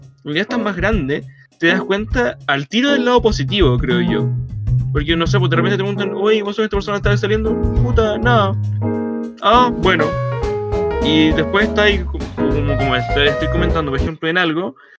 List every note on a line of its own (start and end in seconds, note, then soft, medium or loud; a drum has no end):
0.02 closed hi-hat soft
0.32 closed hi-hat medium
0.49 0.60 B3 medium
0.49 0.60 E4 soft
0.49 0.60 A#4 soft
0.49 0.61 C#5 medium
0.62 closed hi-hat soft
0.79 0.91 A#2 medium
0.92 1.19 C#3 medium
0.92 closed hi-hat medium
1.09 closed hi-hat soft
1.21 closed hi-hat soft
1.52 closed hi-hat medium
1.67 1.78 F#3 medium
1.67 1.79 B3 medium
1.67 1.79 E4 medium
1.67 1.79 G#4 medium
1.67 closed hi-hat soft
1.81 closed hi-hat soft
1.98 2.10 G#2 soft
2.10 2.38 C#3 medium
2.10 closed hi-hat soft
2.40 closed hi-hat soft
2.71 closed hi-hat medium
2.87 2.98 A#3 medium
2.87 2.98 D#4 medium
2.87 2.98 G#4 medium
2.87 2.98 B4 medium
2.87 closed hi-hat soft
3.01 closed hi-hat soft
3.18 3.29 C#3 medium
3.30 3.48 C3 medium
3.30 closed hi-hat soft
3.48 3.59 A#2 medium
3.48 closed hi-hat soft
3.60 3.77 B2 medium
3.60 closed hi-hat medium
3.78 3.90 D#3 loud
3.89 4.07 F3 loud
3.89 closed hi-hat medium
4.06 4.20 C#3 medium
4.06 4.17 F3 medium
4.06 4.17 A#3 medium
4.06 4.17 D#4 medium
4.06 4.18 G#4 medium
4.06 closed hi-hat soft
4.19 4.36 B2 medium
4.19 closed hi-hat soft
4.38 4.48 D#2 soft
4.49 4.66 G#2 medium
4.49 closed hi-hat soft
4.67 4.78 B2 loud
4.67 closed hi-hat soft
4.78 4.96 C3 medium
4.78 closed hi-hat soft
4.97 5.08 D#3 medium
5.08 5.25 F3 medium
5.08 closed hi-hat medium
5.26 5.93 C3 medium
5.26 closed hi-hat soft
5.38 closed hi-hat soft
5.54 5.65 A#3 medium
5.54 5.65 D#4 medium
5.54 5.66 G#4 medium
5.54 5.66 C5 medium
5.68 closed hi-hat soft
5.86 closed hi-hat medium
5.96 6.40 G#3 medium
5.96 6.41 C#4 soft
5.96 6.41 F#4 medium
5.96 6.41 A#4 medium
5.96 closed hi-hat soft
6.27 closed hi-hat medium
6.45 closed hi-hat soft
6.57 closed hi-hat soft
6.74 6.87 D#3 loud
6.86 7.03 C#3 medium
6.86 closed hi-hat medium
7.04 7.17 B2 loud
7.16 7.33 A#2 medium
7.16 closed hi-hat soft
7.33 7.45 C#2 soft
7.44 7.62 F2 medium
7.44 7.75 F3 medium
7.44 7.75 A#3 medium
7.44 7.75 D#4 medium
7.44 7.76 G#4 medium
7.44 closed hi-hat medium
7.63 7.75 G#2 medium
7.63 closed hi-hat medium
7.75 7.92 A#2 loud
7.75 closed hi-hat soft
7.93 8.00 E2 medium
8.04 8.34 G#3 medium
8.04 8.34 C#4 medium
8.04 8.35 F#4 soft
8.04 8.35 G#4 medium
8.04 closed hi-hat medium
8.23 8.36 B2 loud
8.34 8.82 G#2 medium
8.34 closed hi-hat soft
8.63 closed hi-hat medium
8.82 9.21 A#3 medium
8.82 9.21 D#4 medium
8.82 9.21 G#4 medium
8.82 9.22 C5 medium
8.94 closed hi-hat soft
9.23 closed hi-hat medium
9.41 closed hi-hat medium
9.53 9.70 C#3 medium
9.53 9.97 F3 medium
9.53 9.97 A#3 medium
9.53 9.98 D#4 medium
9.53 9.98 G#4 medium
9.53 brush sweep medium
9.53 kick soft
9.53 snare soft
9.71 muted upright bass stroke soft
9.82 10.11 A#2 medium
9.82 kick soft
9.82 snare medium
9.82 hi-hat pedal medium
9.99 10.30 C#5 loud
9.99 snare medium
9.99 ride medium
10.12 10.41 B2 medium
10.12 brush sweep soft
10.32 10.37 A#4 loud
10.42 10.71 G#2 medium
10.42 10.69 G#4 medium
10.42 kick soft
10.42 snare medium
10.42 hi-hat pedal medium
10.72 10.81 F#2 medium
10.72 10.91 E4 medium
10.72 10.90 G#4 medium
10.72 brush sweep medium
10.72 kick soft
10.72 snare soft
10.81 10.90 E2 soft
10.91 11.00 C#2 medium
10.91 11.01 E4 medium
10.91 11.29 A#4 loud
11.00 11.30 F#2 medium
11.00 11.45 G#3 medium
11.00 11.45 A#3 medium
11.00 11.45 C#4 medium
11.00 11.46 E4 medium
11.00 kick soft
11.00 snare medium
11.00 hi-hat pedal medium
11.19 snare soft
11.30 11.60 E2 medium
11.30 11.87 A#4 medium
11.30 11.59 C#5 medium
11.30 brush sweep soft
11.30 kick soft
11.30 snare soft
11.60 11.89 D#2 medium
11.60 11.90 G#3 medium
11.60 11.90 A#3 medium
11.60 11.91 C#4 medium
11.60 11.91 E4 medium
11.60 kick soft
11.60 snare medium
11.60 hi-hat pedal medium
11.79 snare soft
11.90 12.19 C#2 medium
11.90 brush sweep soft
11.90 kick soft
11.90 snare soft
12.20 12.49 F#1 medium
12.20 kick soft
12.20 snare medium
12.20 hi-hat pedal medium
12.37 12.48 C#3 medium
12.37 12.49 F#3 medium
12.37 12.49 B3 medium
12.37 12.49 D#4 medium
12.37 12.68 B4 medium
12.50 12.79 G#1 medium
12.50 brush sweep soft
12.50 kick soft
12.50 snare soft
12.68 12.79 D#5 loud
12.79 13.09 A#1 medium
12.79 13.07 F5 loud
12.79 kick soft
12.79 snare medium
12.79 hi-hat pedal medium
12.98 snare soft
13.09 13.26 G#1 medium
13.09 13.25 B4 medium
13.09 13.14 F5 loud
13.09 brush sweep soft
13.09 kick soft
13.09 snare soft
13.25 13.69 B4 medium
13.25 13.65 D#5 loud
13.25 muted upright bass stroke soft
13.25 snare medium
13.25 ride medium
13.39 13.68 B1 medium
13.39 hi-hat pedal medium
13.55 13.67 D#3 medium
13.55 13.67 G#3 medium
13.55 13.68 C#4 medium
13.55 13.68 F4 medium
13.69 13.97 D#2 medium
13.69 14.08 F4 medium
13.69 13.97 B4 medium
13.69 brush sweep soft
13.69 kick soft
13.69 snare soft
13.98 14.08 F2 medium
13.98 14.08 C#3 soft
13.98 14.08 F#3 soft
13.98 14.08 B3 soft
13.98 14.08 D#4 medium
13.98 kick soft
13.98 snare medium
13.98 hi-hat pedal soft